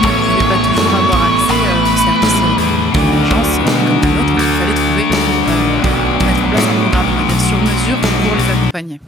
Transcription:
<<
  \new Staff \with { instrumentName = "Lead electric guitar" } { \time 4/4 \key a \major \tempo 4 = 83 cis''2 b'4. r8 | r1 | r1 | }
  \new Staff \with { instrumentName = "Clean electric guitar" } { \time 4/4 \key a \major <a b e' a' cis''>1 | <d fis a d' fis' d''>1 | <b, fis a d' fis' d''>1 | }
  \new Staff \with { instrumentName = "Distorted electric guitar" } { \clef bass \time 4/4 \key a \major <a, e a>1 | <d a d'>1 | <b, fis b>1 | }
  \new Staff \with { instrumentName = "Picked electric bass" } { \clef bass \time 4/4 \key a \major a,,8 a,,8 fis,8 a,,8 a,,4 a,,8 e,8 | d,8 d,8 b,8 d,8 d,4 d,8 bes,,8 | b,,8 b,,8 a,8 b,,8 b,,4 b,,8 b,,8 | }
  \new DrumStaff \with { instrumentName = "Drums" } \drummode { \time 4/4 <hho bd>8 <hho bd>8 <hho sn>8 <hho bd>8 hho8 hho8 <hho sn>8 hho8 | <hho bd>8 <hho bd>8 <hho sn>8 <hho bd>8 hho8 hho8 <hho sn>16 sn16 hho8 | <hho bd>8 <hho bd>8 <hho sn>8 <hho bd>8 hho8 hho8 <hho sn>16 sn16 hho8 | }
>>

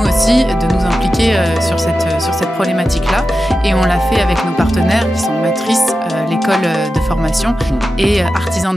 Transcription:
<<
  \new Staff \with { instrumentName = "Flute" } { \time 4/4 \key e \minor \tempo 4 = 139 e''4 g''2 e''8 d''8 | e''4 g''8 f''8 e''8 d''4. | e''4 g''2 e''8 d''8 | e''4 g''8 f''8 e''8 g''4. |
r1 | }
  \new Staff \with { instrumentName = "Harp" } { \time 4/4 \key e \minor b''8 e''8 g'8 e'8 b8 e8 b''8 e''8 | b''8 e''8 g'8 e'8 b8 e8 b''8 e''8 | g''8 c''8 a'8 g'8 c'8 a8 g''8 c''8 | g''8 c''8 a'8 g'8 c'8 a8 g''8 c''8 |
b''8 e''8 g'8 e'8 b8 e8 b''8 e''8 | }
  \new Staff \with { instrumentName = "String section" } { \time 4/4 \key e \minor <e e' g' b'>1~ | <e e' g' b'>1 | <a c' g'>1~ | <a c' g'>1 |
r1 | }
  \new Staff \with { instrumentName = "808-style bass" } { \clef bass \time 4/4 \key e \minor e,,4. e,,4 e,4.~ | e,4. r4 e,,4 g,,8 | a,,4. a,,8 r8 e,4. | r1 |
e,,4. e,,4 e,4. | }
  \new DrumStaff \with { instrumentName = "Drums" } \drummode { \time 4/4 <hh bd>8. hh16 r8 <hh bd ss>8 <hc hh>8 bd16 hh16 r16 hh16 <hh ss>8 | hh8. hh16 r8 <hh ss>8 hh8 bd16 hh16 hc16 hh16 <hh ss>8 | <hh bd>8. hh16 r8 <hh bd ss>8 <hc hh>8 bd16 hh16 r16 hh16 <hh ss>8 | hh8. hh32 hh32 hh32 hh16. <hh ss>8 hh8. hh16 hc16 hh16 <hh ss>16 hh16 |
<hh bd>8. hh16 r8 <hh bd ss>8 <hc hh>8 bd16 hh16 r16 hh16 <hh ss>8 | }
>>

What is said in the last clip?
aussi de nous impliquer sur cette sur cette problématique-là. Et on l'a fait avec nos partenaires qui sont Matrice, l'école de formation, mmh. et Artisans